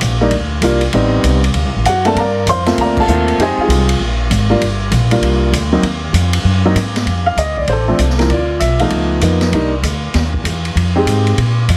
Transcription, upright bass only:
0.01 0.30 A#1 medium
0.31 0.61 D2 medium
0.61 0.92 C2 medium
0.93 1.23 A1 medium
1.24 1.54 C2 loud
1.54 1.65 D2 medium
1.65 1.75 C2 medium
1.76 1.84 A1 medium
1.85 2.15 F#2 medium
2.15 2.46 G2 medium
2.46 2.76 F2 medium
2.77 3.07 D2 medium
3.08 3.38 D#2 medium
3.38 3.57 F2 medium
3.57 muted upright bass stroke soft
3.68 3.99 C2 medium
4.00 4.30 A#1 medium
4.30 4.60 G#1 medium
4.61 4.91 G1 medium
4.91 5.21 A#1 loud
5.21 5.52 C2 medium
5.52 5.82 D2 medium
5.82 6.12 D#2 medium
6.13 6.43 F2 medium
6.44 6.74 F#2 medium
6.75 7.05 G#2 medium
7.06 7.36 F2 medium
7.36 7.67 D2 medium
7.67 7.98 A1 medium
7.99 8.29 C2 medium
8.29 8.60 D2 medium
8.60 8.90 B1 medium
8.90 9.21 C#2 medium
9.21 9.51 F2 medium
9.52 9.82 C2 medium
9.82 10.13 D2 medium
10.14 10.43 D#2 medium
10.44 10.75 E2 medium
10.75 11.05 F2 medium
11.05 11.36 G#2 medium
11.37 11.67 A#2 medium
11.68 11.76 F2 medium

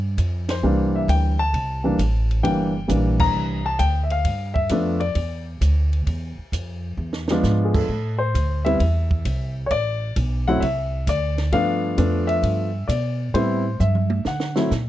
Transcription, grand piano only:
0.50 0.96 C5 medium
0.63 1.33 E3 medium
0.63 1.33 G3 medium
0.63 1.33 A#3 medium
0.63 1.33 D4 medium
0.96 1.08 E5 medium
1.09 1.40 G5 medium
1.39 2.40 A5 loud
1.84 1.97 E3 medium
1.84 1.97 G3 medium
1.84 1.98 A#3 medium
1.84 1.98 D4 medium
2.43 2.71 E3 medium
2.43 2.72 G3 medium
2.43 2.72 A#3 medium
2.43 2.72 D4 medium
2.43 3.16 G5 medium
2.88 3.59 E3 medium
2.88 3.59 G3 medium
2.88 3.59 A#3 medium
2.88 3.59 D4 medium
3.20 3.67 A#5 loud
3.66 3.79 A5 loud
3.79 3.99 G5 loud
4.03 4.12 E5 medium
4.11 4.54 F5 medium
4.54 4.97 E5 medium
4.71 4.99 F3 medium
4.71 4.99 A3 medium
4.71 4.99 B3 medium
4.71 4.99 D4 medium
5.00 5.43 D5 medium
7.30 7.87 F3 medium
7.30 7.87 G#3 medium
7.30 7.87 B3 medium
7.30 7.87 D4 medium
7.65 7.74 G#4 medium
7.74 8.17 A4 medium
8.19 8.61 C5 medium
8.65 8.79 G3 medium
8.65 8.79 B3 medium
8.65 8.79 C4 medium
8.65 8.79 E4 medium
8.65 9.52 E5 loud
9.66 9.71 C#5 medium
9.71 10.13 D5 loud
10.48 10.61 F#3 medium
10.48 10.61 A3 medium
10.48 10.61 C4 medium
10.48 10.61 E4 medium
10.48 10.62 F#5 loud
10.60 11.03 E5 loud
11.09 11.50 D5 loud
11.52 11.96 F3 medium
11.52 11.96 A3 medium
11.52 11.97 B3 medium
11.52 11.97 D4 medium
11.52 12.25 F5 loud
11.98 12.68 F3 medium
11.98 12.68 A3 medium
11.98 12.68 B3 medium
11.98 12.68 D4 medium
12.27 12.90 E5 loud
12.88 13.35 D5 medium
13.34 13.63 G3 medium
13.34 13.63 B3 medium
13.34 13.63 C4 medium
13.34 13.63 E4 medium
13.34 13.81 C5 medium
13.80 14.22 E5 medium
14.27 14.69 F#5 medium
14.56 14.69 F#3 medium
14.56 14.69 A3 medium
14.56 14.70 C4 medium
14.56 14.70 E4 medium

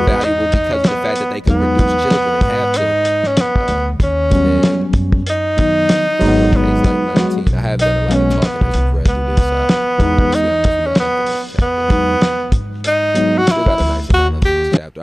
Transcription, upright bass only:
0.00 0.80 E2 medium
1.48 2.03 E2 loud
2.41 3.33 G#2 medium
3.69 3.96 D2 medium
4.00 4.56 D#2 medium
4.94 5.85 F#2 medium
6.21 6.77 G#1 loud
7.47 8.38 B1 medium
8.61 8.73 B1 medium
8.75 9.02 C2 medium
9.06 9.61 C#2 medium
10.00 10.91 E2 medium
11.59 12.14 E2 loud
12.52 13.43 G#2 medium
13.80 14.07 D2 medium
14.11 14.66 D#2 loud

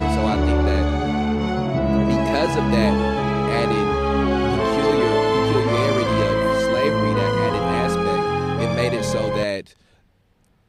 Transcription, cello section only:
0.00 0.24 D2 medium
0.31 0.94 D2 medium
1.03 1.66 D2 medium
1.75 2.38 C#2 medium
2.47 3.09 C#2 medium
3.18 3.80 C#2 medium
3.89 4.52 C#2 medium
4.60 5.24 A2 medium
5.33 5.97 A2 medium
6.07 6.70 A2 medium
6.79 7.42 A2 medium
7.51 8.14 F2 medium
8.23 8.88 F2 medium
8.97 9.43 F2 medium

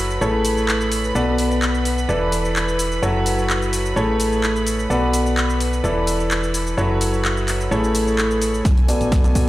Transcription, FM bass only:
0.00 0.19 F#1 medium
0.21 1.13 A1 medium
1.15 2.07 B1 medium
2.09 3.00 E1 medium
3.03 3.94 F#1 medium
3.96 4.88 A1 medium
4.90 5.82 B1 medium
5.84 6.75 E1 medium
6.78 7.69 F#1 medium
7.71 8.63 A1 medium
8.65 8.93 B1 medium
9.01 9.28 A1 medium
9.35 9.43 B1 loud

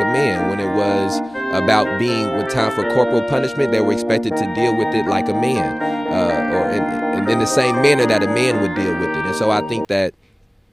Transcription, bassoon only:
0.00 0.50 D#3 soft
0.62 1.23 D#3 soft
1.35 1.96 C3 medium
2.09 2.70 C3 medium
2.82 3.45 A#2 soft
3.56 4.19 A#2 soft
4.31 4.42 D#3 soft
4.56 4.68 D#3 soft
4.81 4.93 D#3 soft
5.06 5.18 D#3 soft
5.31 5.42 D#3 soft
5.56 5.67 D#3 soft
5.81 5.92 D#3 medium
6.05 6.16 D#3 soft
6.29 6.40 D#3 soft
6.54 6.65 D#3 medium
6.77 6.88 D#3 medium
7.02 7.13 D#3 medium
7.26 7.37 C3 medium
7.50 7.62 C3 medium
7.76 7.87 C3 medium
8.00 8.11 A#2 medium
8.25 8.36 A#2 medium
8.51 8.62 A#2 medium
8.76 8.87 D#2 medium
9.02 9.13 D#2 soft
9.26 9.38 D#2 soft
9.51 9.62 D#2 soft
9.76 9.85 D#2 soft

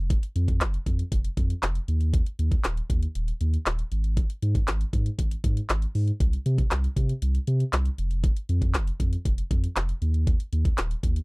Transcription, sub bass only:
0.00 0.18 F1 loud
0.36 0.63 F2 loud
0.61 0.78 F1 loud
0.86 1.03 F2 medium
1.12 1.28 F1 loud
1.37 1.54 F2 medium
1.63 1.79 F1 loud
1.88 2.21 D#2 medium
2.39 2.55 D#2 loud
2.64 2.81 D#1 loud
2.90 3.06 D#2 loud
3.15 3.32 D#1 loud
3.41 3.57 D#2 medium
3.66 3.83 D#1 loud
3.92 4.25 G#1 loud
4.42 4.59 G#2 loud
4.68 4.84 G#1 loud
4.93 5.10 G#2 loud
5.19 5.35 G#1 loud
5.44 5.61 G#2 medium
5.70 5.86 G#1 loud
5.95 6.11 G#2 loud
6.20 6.37 C2 loud
6.46 6.62 C3 loud
6.71 6.88 C2 loud
6.96 7.13 C3 loud
7.22 7.39 C2 loud
7.48 7.64 C3 loud
7.73 7.89 C2 loud
7.98 8.31 F1 loud
8.49 8.76 F2 loud
8.75 8.91 F1 loud
9.00 9.16 F2 loud
9.25 9.42 F1 loud
9.51 9.67 F2 medium
9.76 9.93 F1 loud
10.02 10.35 D#2 medium
10.53 10.69 D#2 loud
10.78 10.95 D#1 loud
11.03 11.20 D#2 loud

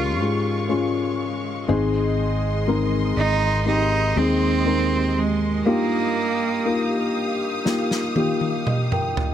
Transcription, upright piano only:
0.00 0.20 G#3 medium
0.00 0.20 C#4 medium
0.00 0.21 F4 medium
0.00 1.71 G4 medium
0.00 0.19 A#4 medium
0.20 0.67 G#3 medium
0.20 0.67 C#4 soft
0.20 0.68 F4 soft
0.20 0.68 G#4 medium
0.69 1.63 G#3 medium
0.69 1.64 C#4 medium
0.69 1.64 F4 medium
0.69 1.64 G#4 medium
1.68 3.13 G#2 medium
1.68 2.62 G#3 medium
1.68 2.62 C4 medium
1.68 2.63 D#4 medium
1.68 2.63 G#4 loud
2.67 3.61 G#3 medium
2.67 3.62 C4 medium
2.67 3.62 D#4 medium
2.67 3.62 A#4 medium
3.65 4.13 G#3 medium
3.65 4.13 C4 medium
3.65 4.14 D#4 medium
3.65 4.14 G4 medium
4.16 4.63 G#3 medium
4.16 4.63 C4 medium
4.16 4.64 D#4 medium
4.16 4.64 G#4 medium
4.65 5.60 G#3 medium
4.65 5.60 C4 medium
4.65 5.61 D#4 medium
4.65 5.61 A#4 medium
5.65 7.11 G2 medium
5.65 6.60 A#3 medium
5.65 6.60 D#4 medium
5.65 6.61 F4 medium
5.65 6.61 G4 medium
6.65 7.60 A#3 medium
6.65 7.60 D#4 medium
6.65 7.61 F4 medium
6.65 7.61 A#4 medium
7.65 8.13 A#3 medium
7.65 8.13 D#4 medium
7.65 8.14 F4 medium
7.65 8.14 G4 medium
8.15 8.64 A#3 medium
8.15 8.64 D#4 medium
8.15 8.64 F4 medium
8.15 8.65 G4 medium
8.67 8.91 G4 soft
8.67 8.91 D#5 soft
8.92 9.34 A#4 soft
8.92 9.34 G5 medium

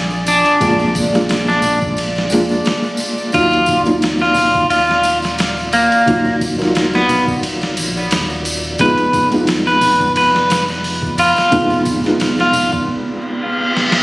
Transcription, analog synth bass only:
0.00 0.42 A#1 loud
0.61 2.28 A#1 medium
2.31 2.62 F1 medium
3.34 5.87 D#1 medium
6.07 7.78 D#1 medium
7.77 8.07 A#1 medium
8.11 8.76 D#1 medium
8.80 11.33 F1 loud
11.52 12.88 F1 medium

